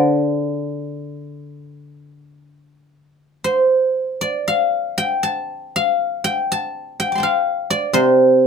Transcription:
Already playing: D3 A4 C5 D5
3.44 C5
4.21 D5
4.48 F5
4.98 G5
5.23 A5
5.76 F5
6.24 G5
6.52 A5
7.00 G5
7.12 C6 D6
7.18 G5 A5
7.23 F5
7.70 D5
7.93 C3 C5

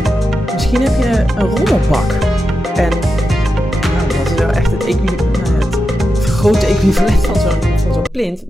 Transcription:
Already playing: G#3
0.04 G#1 C3 G#3 A#3 G4 G#4 A#4 C5 D#5 G5, kick, shaker
0.21 shaker
0.33 G4 A#4, high conga
0.48 F5, cross-stick, shaker
0.59 kick, low conga, shaker
0.75 G#4 C5, cross-stick, high conga, shaker
0.86 A#1 F4 G#4 D#5, kick, open hi-hat, high conga
1.02 cross-stick, shaker
1.13 A#1, kick, mid tom, low conga, shaker
1.29 G#4 C5, high conga, shaker
1.41 G4 A#4, high conga
1.56 A#1, cross-stick, shaker
1.66 G#1 G#3 D#4 G4 G#4 A#4 C5, kick, clap, shaker
1.83 shaker
1.94 G#1, cross-stick, open hi-hat, high conga, shaker
2.10 cross-stick, shaker
2.20 F1 F3 G#3 D#4 G4 G#4 C5 D#5, kick, shaker
2.38 shaker
2.49 G4 A#4, high conga
2.65 F3 F4 F5, cross-stick, shaker
2.75 kick, low conga, shaker
2.91 G#4 C5, cross-stick, high conga, shaker
3.02 G#1 D#3 D#4 F4 G#4 D#5, kick, open hi-hat, high conga
3.18 cross-stick, shaker
3.29 G#1 F3 F4, kick, mid tom, low conga, shaker
3.45 G#4 C5, high conga, shaker
3.57 G4 A#4 C5, high conga
3.72 G#1 F3 F4, cross-stick, shaker
3.83 F1 F3 G#3 D#4 G4 G#4, kick, clap, shaker
3.99 F4 G#4, shaker
4.10 F1 F3 F4, cross-stick, open hi-hat, high conga, shaker
4.26 F4 G#4, cross-stick, shaker
4.37 G#1 C3 G#3 A#3 G4 G#4 A#4 C5, kick, shaker
4.54 mid tom, shaker
4.65 G4 A#4, high conga, shaker
4.81 A#4, cross-stick, shaker
4.91 kick, low conga, shaker
5.07 G#4 C5, cross-stick, high conga, shaker
5.18 A#1 F4 G#4 A#4, kick, high conga, shaker
5.34 cross-stick, shaker
5.46 A#1, kick, low conga, shaker
5.62 G#4 C5, high conga, shaker
5.73 G4 G#4 A#4, high conga, shaker
5.89 A#1, cross-stick, shaker
5.99 G#1 G#3 D#4 G4 G#4 A#4 C5, kick, high tom, shaker
6.15 mid tom, shaker
6.27 G#1, mid tom, open hi-hat, high conga, shaker
6.43 floor tom, shaker
6.53 F1 F3 G#3 D#4 G4 G#4 D#5 G5, kick, crash, shaker
6.70 shaker
6.82 high conga
6.97 F3 F4 F5, cross-stick, shaker
7.08 kick, low conga, shaker
7.24 cross-stick, high conga, shaker
7.35 G#1 D#3 D#4 D#5, kick, open hi-hat, high conga
7.51 cross-stick, shaker
7.62 G#1 F3 F4, kick, mid tom, low conga, shaker
7.78 high conga, shaker
7.89 C5, high conga

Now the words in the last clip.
Misschien heb je een rommelbak. En nou, dat is wel echt het, nou ja, het grote equivalent van zo'n, van zo'n plint.